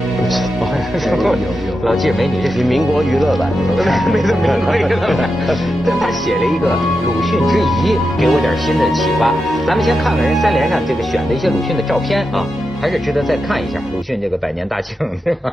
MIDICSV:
0, 0, Header, 1, 10, 480
1, 0, Start_track
1, 0, Tempo, 849858
1, 1066, Time_signature, 4, 2, 24, 8
1, 1066, Tempo, 813008
1, 2026, Tempo, 779221
1, 4906, Tempo, 797872
1, 5866, Tempo, 835655
1, 6826, Tempo, 873362
1, 8235, End_track
2, 0, Start_track
2, 0, Title_t, "Flute section"
2, 0, Program_c, 0, 73
2, 0, Note_on_c, 0, 75, 67
2, 837, Note_off_c, 0, 75, 0
2, 1552, Note_on_c, 0, 80, 69
2, 2004, Note_off_c, 0, 80, 0
2, 2027, Note_on_c, 0, 82, 81
2, 2512, Note_off_c, 0, 82, 0
2, 2517, Note_on_c, 0, 80, 68
2, 2996, Note_off_c, 0, 80, 0
2, 3470, Note_on_c, 0, 83, 92
2, 3922, Note_off_c, 0, 83, 0
2, 3944, Note_on_c, 0, 85, 93
2, 4421, Note_on_c, 0, 83, 86
2, 4423, Note_off_c, 0, 85, 0
2, 4904, Note_off_c, 0, 83, 0
2, 4908, Note_on_c, 0, 82, 100
2, 5847, Note_off_c, 0, 82, 0
2, 5864, Note_on_c, 0, 80, 107
2, 6569, Note_on_c, 0, 78, 70
2, 6576, Note_off_c, 0, 80, 0
2, 6693, Note_off_c, 0, 78, 0
2, 6698, Note_on_c, 0, 80, 63
2, 6813, Note_on_c, 0, 78, 66
2, 6824, Note_off_c, 0, 80, 0
2, 7301, Note_off_c, 0, 78, 0
2, 7303, Note_on_c, 0, 77, 51
2, 8235, Note_off_c, 0, 77, 0
2, 8235, End_track
3, 0, Start_track
3, 0, Title_t, "Violin section"
3, 0, Program_c, 1, 48
3, 0, Note_on_c, 1, 70, 57
3, 926, Note_off_c, 1, 70, 0
3, 1068, Note_on_c, 1, 66, 48
3, 1180, Note_off_c, 1, 66, 0
3, 1193, Note_on_c, 1, 68, 47
3, 1311, Note_off_c, 1, 68, 0
3, 1317, Note_on_c, 1, 66, 46
3, 1433, Note_off_c, 1, 66, 0
3, 1434, Note_on_c, 1, 68, 42
3, 1551, Note_off_c, 1, 68, 0
3, 1557, Note_on_c, 1, 66, 48
3, 1665, Note_off_c, 1, 66, 0
3, 1670, Note_on_c, 1, 68, 42
3, 1789, Note_off_c, 1, 68, 0
3, 1789, Note_on_c, 1, 66, 40
3, 1908, Note_off_c, 1, 66, 0
3, 1908, Note_on_c, 1, 68, 42
3, 2024, Note_on_c, 1, 66, 42
3, 2026, Note_off_c, 1, 68, 0
3, 2138, Note_off_c, 1, 66, 0
3, 2149, Note_on_c, 1, 68, 47
3, 2270, Note_off_c, 1, 68, 0
3, 2273, Note_on_c, 1, 66, 43
3, 2390, Note_on_c, 1, 68, 49
3, 2392, Note_off_c, 1, 66, 0
3, 2511, Note_off_c, 1, 68, 0
3, 2518, Note_on_c, 1, 66, 46
3, 2627, Note_off_c, 1, 66, 0
3, 2644, Note_on_c, 1, 68, 45
3, 2759, Note_off_c, 1, 68, 0
3, 2761, Note_on_c, 1, 66, 41
3, 2877, Note_off_c, 1, 66, 0
3, 2884, Note_on_c, 1, 68, 46
3, 2996, Note_on_c, 1, 65, 56
3, 2998, Note_off_c, 1, 68, 0
3, 3105, Note_off_c, 1, 65, 0
3, 3107, Note_on_c, 1, 68, 55
3, 3224, Note_on_c, 1, 65, 55
3, 3228, Note_off_c, 1, 68, 0
3, 3344, Note_on_c, 1, 68, 49
3, 3345, Note_off_c, 1, 65, 0
3, 3462, Note_on_c, 1, 65, 51
3, 3465, Note_off_c, 1, 68, 0
3, 3575, Note_off_c, 1, 65, 0
3, 3580, Note_on_c, 1, 68, 45
3, 3699, Note_on_c, 1, 65, 42
3, 3703, Note_off_c, 1, 68, 0
3, 3817, Note_on_c, 1, 68, 45
3, 3822, Note_off_c, 1, 65, 0
3, 3940, Note_off_c, 1, 68, 0
3, 3940, Note_on_c, 1, 65, 58
3, 4053, Note_off_c, 1, 65, 0
3, 4062, Note_on_c, 1, 68, 57
3, 4179, Note_on_c, 1, 65, 54
3, 4182, Note_off_c, 1, 68, 0
3, 4295, Note_on_c, 1, 68, 59
3, 4301, Note_off_c, 1, 65, 0
3, 4412, Note_on_c, 1, 65, 54
3, 4419, Note_off_c, 1, 68, 0
3, 4530, Note_off_c, 1, 65, 0
3, 4537, Note_on_c, 1, 68, 53
3, 4661, Note_off_c, 1, 68, 0
3, 4663, Note_on_c, 1, 65, 52
3, 4783, Note_on_c, 1, 68, 55
3, 4784, Note_off_c, 1, 65, 0
3, 4904, Note_off_c, 1, 68, 0
3, 4907, Note_on_c, 1, 73, 62
3, 5015, Note_off_c, 1, 73, 0
3, 5026, Note_on_c, 1, 70, 58
3, 5143, Note_off_c, 1, 70, 0
3, 5147, Note_on_c, 1, 73, 62
3, 5262, Note_on_c, 1, 70, 56
3, 5263, Note_off_c, 1, 73, 0
3, 5381, Note_off_c, 1, 70, 0
3, 5384, Note_on_c, 1, 73, 54
3, 5494, Note_off_c, 1, 73, 0
3, 5500, Note_on_c, 1, 70, 47
3, 5621, Note_off_c, 1, 70, 0
3, 5624, Note_on_c, 1, 73, 49
3, 5743, Note_on_c, 1, 70, 49
3, 5744, Note_off_c, 1, 73, 0
3, 5863, Note_on_c, 1, 73, 59
3, 5865, Note_off_c, 1, 70, 0
3, 5972, Note_off_c, 1, 73, 0
3, 5981, Note_on_c, 1, 70, 57
3, 6093, Note_on_c, 1, 73, 49
3, 6098, Note_off_c, 1, 70, 0
3, 6213, Note_off_c, 1, 73, 0
3, 6215, Note_on_c, 1, 70, 47
3, 6334, Note_off_c, 1, 70, 0
3, 6334, Note_on_c, 1, 73, 50
3, 6446, Note_off_c, 1, 73, 0
3, 6454, Note_on_c, 1, 70, 46
3, 6576, Note_off_c, 1, 70, 0
3, 6576, Note_on_c, 1, 73, 42
3, 6699, Note_on_c, 1, 70, 44
3, 6700, Note_off_c, 1, 73, 0
3, 6825, Note_off_c, 1, 70, 0
3, 6826, Note_on_c, 1, 73, 44
3, 6938, Note_off_c, 1, 73, 0
3, 6948, Note_on_c, 1, 71, 41
3, 7066, Note_on_c, 1, 73, 44
3, 7068, Note_off_c, 1, 71, 0
3, 7187, Note_off_c, 1, 73, 0
3, 7191, Note_on_c, 1, 71, 38
3, 7309, Note_off_c, 1, 71, 0
3, 7309, Note_on_c, 1, 73, 41
3, 7419, Note_off_c, 1, 73, 0
3, 7427, Note_on_c, 1, 71, 35
3, 7546, Note_off_c, 1, 71, 0
3, 7546, Note_on_c, 1, 73, 37
3, 7665, Note_on_c, 1, 71, 33
3, 7667, Note_off_c, 1, 73, 0
3, 7785, Note_on_c, 1, 73, 35
3, 7787, Note_off_c, 1, 71, 0
3, 7898, Note_off_c, 1, 73, 0
3, 7904, Note_on_c, 1, 71, 40
3, 8020, Note_on_c, 1, 73, 34
3, 8026, Note_off_c, 1, 71, 0
3, 8143, Note_off_c, 1, 73, 0
3, 8144, Note_on_c, 1, 71, 34
3, 8235, Note_off_c, 1, 71, 0
3, 8235, End_track
4, 0, Start_track
4, 0, Title_t, "Violin section"
4, 0, Program_c, 2, 48
4, 0, Note_on_c, 2, 66, 58
4, 929, Note_off_c, 2, 66, 0
4, 1066, Note_on_c, 2, 66, 56
4, 1179, Note_off_c, 2, 66, 0
4, 1192, Note_on_c, 2, 68, 47
4, 1309, Note_on_c, 2, 66, 42
4, 1311, Note_off_c, 2, 68, 0
4, 1429, Note_off_c, 2, 66, 0
4, 1433, Note_on_c, 2, 68, 42
4, 1551, Note_off_c, 2, 68, 0
4, 1551, Note_on_c, 2, 66, 51
4, 1661, Note_off_c, 2, 66, 0
4, 1663, Note_on_c, 2, 68, 43
4, 1786, Note_off_c, 2, 68, 0
4, 1786, Note_on_c, 2, 66, 44
4, 1907, Note_off_c, 2, 66, 0
4, 1908, Note_on_c, 2, 68, 45
4, 2023, Note_on_c, 2, 66, 51
4, 2026, Note_off_c, 2, 68, 0
4, 2137, Note_off_c, 2, 66, 0
4, 2149, Note_on_c, 2, 68, 45
4, 2270, Note_off_c, 2, 68, 0
4, 2270, Note_on_c, 2, 66, 42
4, 2382, Note_on_c, 2, 68, 43
4, 2390, Note_off_c, 2, 66, 0
4, 2502, Note_on_c, 2, 66, 47
4, 2507, Note_off_c, 2, 68, 0
4, 2619, Note_off_c, 2, 66, 0
4, 2626, Note_on_c, 2, 68, 44
4, 2748, Note_on_c, 2, 66, 49
4, 2750, Note_off_c, 2, 68, 0
4, 2863, Note_on_c, 2, 68, 44
4, 2871, Note_off_c, 2, 66, 0
4, 2979, Note_off_c, 2, 68, 0
4, 2986, Note_on_c, 2, 68, 54
4, 3100, Note_off_c, 2, 68, 0
4, 3102, Note_on_c, 2, 65, 53
4, 3219, Note_on_c, 2, 68, 51
4, 3225, Note_off_c, 2, 65, 0
4, 3343, Note_off_c, 2, 68, 0
4, 3343, Note_on_c, 2, 65, 50
4, 3465, Note_off_c, 2, 65, 0
4, 3467, Note_on_c, 2, 68, 60
4, 3578, Note_off_c, 2, 68, 0
4, 3583, Note_on_c, 2, 65, 50
4, 3700, Note_on_c, 2, 68, 54
4, 3705, Note_off_c, 2, 65, 0
4, 3823, Note_off_c, 2, 68, 0
4, 3825, Note_on_c, 2, 65, 49
4, 3937, Note_on_c, 2, 68, 55
4, 3945, Note_off_c, 2, 65, 0
4, 4052, Note_off_c, 2, 68, 0
4, 4054, Note_on_c, 2, 65, 51
4, 4174, Note_on_c, 2, 68, 54
4, 4178, Note_off_c, 2, 65, 0
4, 4298, Note_off_c, 2, 68, 0
4, 4298, Note_on_c, 2, 65, 54
4, 4421, Note_off_c, 2, 65, 0
4, 4422, Note_on_c, 2, 68, 54
4, 4535, Note_off_c, 2, 68, 0
4, 4542, Note_on_c, 2, 65, 48
4, 4663, Note_off_c, 2, 65, 0
4, 4665, Note_on_c, 2, 68, 51
4, 4785, Note_off_c, 2, 68, 0
4, 4786, Note_on_c, 2, 65, 49
4, 4905, Note_off_c, 2, 65, 0
4, 4905, Note_on_c, 2, 66, 69
4, 5014, Note_off_c, 2, 66, 0
4, 5023, Note_on_c, 2, 63, 60
4, 5139, Note_on_c, 2, 66, 62
4, 5141, Note_off_c, 2, 63, 0
4, 5258, Note_on_c, 2, 63, 53
4, 5259, Note_off_c, 2, 66, 0
4, 5379, Note_off_c, 2, 63, 0
4, 5379, Note_on_c, 2, 66, 58
4, 5491, Note_off_c, 2, 66, 0
4, 5500, Note_on_c, 2, 63, 51
4, 5622, Note_off_c, 2, 63, 0
4, 5624, Note_on_c, 2, 66, 54
4, 5740, Note_on_c, 2, 63, 47
4, 5744, Note_off_c, 2, 66, 0
4, 5863, Note_off_c, 2, 63, 0
4, 5863, Note_on_c, 2, 66, 51
4, 5972, Note_off_c, 2, 66, 0
4, 5979, Note_on_c, 2, 63, 48
4, 6096, Note_on_c, 2, 66, 43
4, 6097, Note_off_c, 2, 63, 0
4, 6213, Note_on_c, 2, 63, 47
4, 6215, Note_off_c, 2, 66, 0
4, 6334, Note_off_c, 2, 63, 0
4, 6337, Note_on_c, 2, 66, 45
4, 6448, Note_off_c, 2, 66, 0
4, 6456, Note_on_c, 2, 63, 45
4, 6577, Note_off_c, 2, 63, 0
4, 6585, Note_on_c, 2, 66, 42
4, 6704, Note_off_c, 2, 66, 0
4, 6705, Note_on_c, 2, 63, 36
4, 6824, Note_on_c, 2, 68, 48
4, 6828, Note_off_c, 2, 63, 0
4, 6937, Note_off_c, 2, 68, 0
4, 6953, Note_on_c, 2, 65, 43
4, 7067, Note_on_c, 2, 68, 37
4, 7070, Note_off_c, 2, 65, 0
4, 7187, Note_off_c, 2, 68, 0
4, 7187, Note_on_c, 2, 65, 36
4, 7304, Note_on_c, 2, 68, 41
4, 7307, Note_off_c, 2, 65, 0
4, 7416, Note_off_c, 2, 68, 0
4, 7430, Note_on_c, 2, 65, 35
4, 7541, Note_on_c, 2, 68, 40
4, 7548, Note_off_c, 2, 65, 0
4, 7664, Note_off_c, 2, 68, 0
4, 7664, Note_on_c, 2, 65, 35
4, 7786, Note_off_c, 2, 65, 0
4, 7789, Note_on_c, 2, 68, 36
4, 7900, Note_off_c, 2, 68, 0
4, 7905, Note_on_c, 2, 65, 33
4, 8026, Note_off_c, 2, 65, 0
4, 8027, Note_on_c, 2, 68, 33
4, 8142, Note_on_c, 2, 65, 36
4, 8147, Note_off_c, 2, 68, 0
4, 8235, Note_off_c, 2, 65, 0
4, 8235, End_track
5, 0, Start_track
5, 0, Title_t, "Viola section"
5, 0, Program_c, 3, 48
5, 0, Note_on_c, 3, 59, 62
5, 929, Note_off_c, 3, 59, 0
5, 1066, Note_on_c, 3, 56, 48
5, 1179, Note_off_c, 3, 56, 0
5, 1191, Note_on_c, 3, 61, 47
5, 1310, Note_off_c, 3, 61, 0
5, 1311, Note_on_c, 3, 56, 44
5, 1430, Note_off_c, 3, 56, 0
5, 1434, Note_on_c, 3, 61, 51
5, 1551, Note_off_c, 3, 61, 0
5, 1558, Note_on_c, 3, 56, 51
5, 1665, Note_off_c, 3, 56, 0
5, 1674, Note_on_c, 3, 61, 43
5, 1791, Note_off_c, 3, 61, 0
5, 1792, Note_on_c, 3, 56, 51
5, 1909, Note_off_c, 3, 56, 0
5, 1914, Note_on_c, 3, 61, 49
5, 2029, Note_off_c, 3, 61, 0
5, 2033, Note_on_c, 3, 56, 53
5, 2143, Note_off_c, 3, 56, 0
5, 2156, Note_on_c, 3, 61, 42
5, 2273, Note_off_c, 3, 61, 0
5, 2277, Note_on_c, 3, 56, 48
5, 2394, Note_off_c, 3, 56, 0
5, 2401, Note_on_c, 3, 61, 44
5, 2516, Note_off_c, 3, 61, 0
5, 2522, Note_on_c, 3, 56, 50
5, 2630, Note_off_c, 3, 56, 0
5, 2645, Note_on_c, 3, 61, 47
5, 2760, Note_off_c, 3, 61, 0
5, 2768, Note_on_c, 3, 56, 54
5, 2881, Note_off_c, 3, 56, 0
5, 2887, Note_on_c, 3, 61, 48
5, 3000, Note_off_c, 3, 61, 0
5, 3007, Note_on_c, 3, 59, 53
5, 3111, Note_off_c, 3, 59, 0
5, 3115, Note_on_c, 3, 61, 52
5, 3232, Note_off_c, 3, 61, 0
5, 3235, Note_on_c, 3, 59, 50
5, 3351, Note_off_c, 3, 59, 0
5, 3351, Note_on_c, 3, 61, 52
5, 3467, Note_on_c, 3, 59, 51
5, 3468, Note_off_c, 3, 61, 0
5, 3578, Note_off_c, 3, 59, 0
5, 3579, Note_on_c, 3, 61, 53
5, 3703, Note_off_c, 3, 61, 0
5, 3710, Note_on_c, 3, 59, 59
5, 3821, Note_on_c, 3, 61, 51
5, 3828, Note_off_c, 3, 59, 0
5, 3939, Note_on_c, 3, 59, 67
5, 3942, Note_off_c, 3, 61, 0
5, 4052, Note_off_c, 3, 59, 0
5, 4065, Note_on_c, 3, 61, 54
5, 4180, Note_on_c, 3, 59, 55
5, 4184, Note_off_c, 3, 61, 0
5, 4301, Note_off_c, 3, 59, 0
5, 4308, Note_on_c, 3, 61, 51
5, 4426, Note_off_c, 3, 61, 0
5, 4428, Note_on_c, 3, 59, 65
5, 4538, Note_off_c, 3, 59, 0
5, 4545, Note_on_c, 3, 61, 55
5, 4665, Note_off_c, 3, 61, 0
5, 4666, Note_on_c, 3, 59, 55
5, 4781, Note_on_c, 3, 61, 57
5, 4786, Note_off_c, 3, 59, 0
5, 4897, Note_on_c, 3, 63, 66
5, 4903, Note_off_c, 3, 61, 0
5, 5010, Note_off_c, 3, 63, 0
5, 5022, Note_on_c, 3, 61, 62
5, 5134, Note_on_c, 3, 63, 61
5, 5140, Note_off_c, 3, 61, 0
5, 5250, Note_on_c, 3, 61, 54
5, 5256, Note_off_c, 3, 63, 0
5, 5372, Note_on_c, 3, 63, 58
5, 5375, Note_off_c, 3, 61, 0
5, 5488, Note_off_c, 3, 63, 0
5, 5499, Note_on_c, 3, 61, 50
5, 5617, Note_on_c, 3, 63, 59
5, 5621, Note_off_c, 3, 61, 0
5, 5739, Note_on_c, 3, 61, 52
5, 5741, Note_off_c, 3, 63, 0
5, 5862, Note_on_c, 3, 63, 65
5, 5863, Note_off_c, 3, 61, 0
5, 5971, Note_off_c, 3, 63, 0
5, 5975, Note_on_c, 3, 61, 53
5, 6095, Note_off_c, 3, 61, 0
5, 6095, Note_on_c, 3, 63, 49
5, 6213, Note_on_c, 3, 61, 52
5, 6215, Note_off_c, 3, 63, 0
5, 6332, Note_on_c, 3, 63, 51
5, 6333, Note_off_c, 3, 61, 0
5, 6445, Note_off_c, 3, 63, 0
5, 6452, Note_on_c, 3, 61, 45
5, 6575, Note_off_c, 3, 61, 0
5, 6575, Note_on_c, 3, 63, 40
5, 6698, Note_on_c, 3, 61, 39
5, 6699, Note_off_c, 3, 63, 0
5, 6821, Note_on_c, 3, 59, 41
5, 6824, Note_off_c, 3, 61, 0
5, 6935, Note_off_c, 3, 59, 0
5, 6947, Note_on_c, 3, 61, 44
5, 7067, Note_off_c, 3, 61, 0
5, 7069, Note_on_c, 3, 59, 39
5, 7184, Note_on_c, 3, 61, 34
5, 7188, Note_off_c, 3, 59, 0
5, 7304, Note_on_c, 3, 59, 37
5, 7305, Note_off_c, 3, 61, 0
5, 7417, Note_off_c, 3, 59, 0
5, 7427, Note_on_c, 3, 61, 37
5, 7546, Note_off_c, 3, 61, 0
5, 7550, Note_on_c, 3, 59, 36
5, 7668, Note_off_c, 3, 59, 0
5, 7670, Note_on_c, 3, 61, 33
5, 7789, Note_off_c, 3, 61, 0
5, 7792, Note_on_c, 3, 59, 40
5, 7902, Note_off_c, 3, 59, 0
5, 7914, Note_on_c, 3, 61, 35
5, 8030, Note_on_c, 3, 59, 36
5, 8031, Note_off_c, 3, 61, 0
5, 8148, Note_off_c, 3, 59, 0
5, 8152, Note_on_c, 3, 61, 34
5, 8235, Note_off_c, 3, 61, 0
5, 8235, End_track
6, 0, Start_track
6, 0, Title_t, "Harp"
6, 0, Program_c, 4, 46
6, 0, Note_on_c, 4, 47, 47
6, 0, Note_on_c, 4, 58, 43
6, 0, Note_on_c, 4, 63, 43
6, 0, Note_on_c, 4, 66, 43
6, 968, Note_on_c, 4, 42, 49
6, 993, Note_on_c, 4, 56, 43
6, 1018, Note_on_c, 4, 61, 43
6, 1037, Note_off_c, 4, 47, 0
6, 1037, Note_off_c, 4, 66, 0
6, 1044, Note_on_c, 4, 66, 40
6, 1049, Note_off_c, 4, 58, 0
6, 1061, Note_off_c, 4, 63, 0
6, 2885, Note_on_c, 4, 41, 49
6, 2906, Note_off_c, 4, 56, 0
6, 2913, Note_on_c, 4, 56, 42
6, 2932, Note_off_c, 4, 61, 0
6, 2939, Note_on_c, 4, 61, 43
6, 2959, Note_off_c, 4, 42, 0
6, 2970, Note_on_c, 4, 68, 46
6, 3000, Note_off_c, 4, 66, 0
6, 4790, Note_on_c, 4, 51, 59
6, 4816, Note_on_c, 4, 58, 51
6, 4838, Note_off_c, 4, 61, 0
6, 4845, Note_on_c, 4, 61, 56
6, 4870, Note_off_c, 4, 41, 0
6, 4874, Note_on_c, 4, 66, 49
6, 4884, Note_off_c, 4, 56, 0
6, 4912, Note_off_c, 4, 68, 0
6, 6719, Note_on_c, 4, 49, 41
6, 6744, Note_on_c, 4, 59, 36
6, 6762, Note_off_c, 4, 61, 0
6, 6769, Note_on_c, 4, 61, 34
6, 6792, Note_off_c, 4, 51, 0
6, 6795, Note_on_c, 4, 68, 32
6, 6804, Note_off_c, 4, 58, 0
6, 6831, Note_off_c, 4, 66, 0
6, 8235, Note_off_c, 4, 49, 0
6, 8235, Note_off_c, 4, 59, 0
6, 8235, Note_off_c, 4, 61, 0
6, 8235, Note_off_c, 4, 68, 0
6, 8235, End_track
7, 0, Start_track
7, 0, Title_t, "Felt piano"
7, 0, Program_c, 5, 0
7, 0, Control_c, 5, 64, 127
7, 0, Note_on_c, 5, 35, 47
7, 0, Note_on_c, 5, 47, 44
7, 0, Note_on_c, 5, 58, 42
7, 0, Note_on_c, 5, 66, 38
7, 0, Note_on_c, 5, 75, 41
7, 83, Note_off_c, 5, 47, 0
7, 84, Note_off_c, 5, 35, 0
7, 85, Note_off_c, 5, 58, 0
7, 85, Note_off_c, 5, 66, 0
7, 86, Note_off_c, 5, 75, 0
7, 104, Note_on_c, 5, 35, 44
7, 105, Note_on_c, 5, 47, 49
7, 588, Note_on_c, 5, 58, 31
7, 592, Note_on_c, 5, 66, 30
7, 594, Note_on_c, 5, 75, 38
7, 1043, Note_off_c, 5, 35, 0
7, 1043, Note_off_c, 5, 47, 0
7, 1043, Note_off_c, 5, 58, 0
7, 1045, Note_off_c, 5, 66, 0
7, 1046, Note_off_c, 5, 75, 0
7, 1068, Note_on_c, 5, 30, 41
7, 1068, Note_on_c, 5, 42, 48
7, 1078, Control_c, 5, 64, 0
7, 1182, Control_c, 5, 64, 127
7, 1547, Note_on_c, 5, 56, 44
7, 1550, Note_on_c, 5, 66, 41
7, 1551, Note_on_c, 5, 73, 45
7, 2001, Note_off_c, 5, 56, 0
7, 2003, Note_off_c, 5, 30, 0
7, 2003, Note_off_c, 5, 42, 0
7, 2003, Note_off_c, 5, 66, 0
7, 2004, Note_off_c, 5, 73, 0
7, 2024, Note_on_c, 5, 42, 51
7, 2025, Note_on_c, 5, 30, 50
7, 2509, Note_on_c, 5, 56, 41
7, 2511, Note_on_c, 5, 66, 43
7, 2515, Note_on_c, 5, 73, 46
7, 2967, Note_off_c, 5, 56, 0
7, 2968, Note_off_c, 5, 30, 0
7, 2968, Note_off_c, 5, 42, 0
7, 2968, Note_off_c, 5, 66, 0
7, 2970, Note_off_c, 5, 73, 0
7, 2994, Note_on_c, 5, 29, 47
7, 2995, Note_on_c, 5, 41, 56
7, 3003, Control_c, 5, 64, 0
7, 3105, Control_c, 5, 64, 127
7, 3461, Note_on_c, 5, 56, 45
7, 3463, Note_on_c, 5, 68, 45
7, 3466, Note_on_c, 5, 73, 52
7, 3917, Note_off_c, 5, 56, 0
7, 3919, Note_off_c, 5, 68, 0
7, 3920, Note_off_c, 5, 73, 0
7, 3921, Note_off_c, 5, 29, 0
7, 3921, Note_off_c, 5, 41, 0
7, 3938, Note_on_c, 5, 29, 60
7, 3939, Note_on_c, 5, 41, 62
7, 4421, Note_on_c, 5, 56, 43
7, 4422, Note_on_c, 5, 68, 43
7, 4422, Note_on_c, 5, 73, 45
7, 4877, Note_off_c, 5, 29, 0
7, 4877, Note_off_c, 5, 41, 0
7, 4879, Note_off_c, 5, 56, 0
7, 4879, Note_off_c, 5, 68, 0
7, 4880, Note_off_c, 5, 73, 0
7, 4900, Note_on_c, 5, 39, 63
7, 4901, Note_on_c, 5, 51, 53
7, 4916, Control_c, 5, 64, 0
7, 5017, Control_c, 5, 64, 127
7, 5378, Note_on_c, 5, 58, 48
7, 5379, Note_on_c, 5, 66, 48
7, 5380, Note_on_c, 5, 73, 56
7, 5838, Note_off_c, 5, 39, 0
7, 5839, Note_off_c, 5, 51, 0
7, 5839, Note_off_c, 5, 58, 0
7, 5840, Note_off_c, 5, 66, 0
7, 5841, Note_off_c, 5, 73, 0
7, 5857, Note_on_c, 5, 39, 58
7, 5858, Note_on_c, 5, 51, 60
7, 6330, Note_on_c, 5, 58, 41
7, 6333, Note_on_c, 5, 66, 39
7, 6336, Note_on_c, 5, 73, 43
7, 6799, Note_off_c, 5, 39, 0
7, 6799, Note_off_c, 5, 51, 0
7, 6800, Note_off_c, 5, 58, 0
7, 6801, Note_off_c, 5, 66, 0
7, 6803, Note_off_c, 5, 73, 0
7, 6819, Note_on_c, 5, 37, 41
7, 6821, Note_on_c, 5, 49, 43
7, 6835, Control_c, 5, 64, 0
7, 6921, Control_c, 5, 64, 127
7, 7304, Note_on_c, 5, 59, 32
7, 7305, Note_on_c, 5, 68, 34
7, 7308, Note_on_c, 5, 73, 37
7, 7763, Note_off_c, 5, 37, 0
7, 7763, Note_off_c, 5, 49, 0
7, 7764, Note_off_c, 5, 59, 0
7, 7764, Note_off_c, 5, 68, 0
7, 7766, Note_off_c, 5, 73, 0
7, 7784, Note_on_c, 5, 37, 40
7, 7784, Note_on_c, 5, 49, 41
7, 8235, Note_off_c, 5, 37, 0
7, 8235, Note_off_c, 5, 49, 0
7, 8235, End_track
8, 0, Start_track
8, 0, Title_t, "Timpani"
8, 0, Program_c, 6, 47
8, 4905, Note_on_c, 6, 51, 78
8, 5598, Note_off_c, 6, 51, 0
8, 8235, End_track
9, 0, Start_track
9, 0, Title_t, "Cello section"
9, 0, Program_c, 7, 48
9, 0, Note_on_c, 7, 47, 66
9, 929, Note_off_c, 7, 47, 0
9, 1070, Note_on_c, 7, 42, 69
9, 2970, Note_off_c, 7, 42, 0
9, 2993, Note_on_c, 7, 41, 69
9, 4880, Note_off_c, 7, 41, 0
9, 4898, Note_on_c, 7, 39, 83
9, 6799, Note_off_c, 7, 39, 0
9, 6823, Note_on_c, 7, 37, 53
9, 8235, Note_off_c, 7, 37, 0
9, 8235, End_track
10, 0, Start_track
10, 0, Title_t, "Double bass section"
10, 0, Program_c, 8, 48
10, 0, Note_on_c, 8, 35, 60
10, 929, Note_off_c, 8, 35, 0
10, 1067, Note_on_c, 8, 30, 56
10, 2969, Note_off_c, 8, 30, 0
10, 2990, Note_on_c, 8, 29, 58
10, 4879, Note_off_c, 8, 29, 0
10, 4899, Note_on_c, 8, 39, 61
10, 6799, Note_off_c, 8, 39, 0
10, 6819, Note_on_c, 8, 37, 43
10, 8235, Note_off_c, 8, 37, 0
10, 8235, End_track
0, 0, End_of_file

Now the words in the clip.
不知道。有有。老记着美女，这是你民国娱乐版，你都没错，民国娱乐版。这他写了一个鲁迅之遗，给我点新的启发。咱们先看看人三联上这个选的一些鲁迅的照片啊。还是值得再看一下鲁迅这个百年大庆，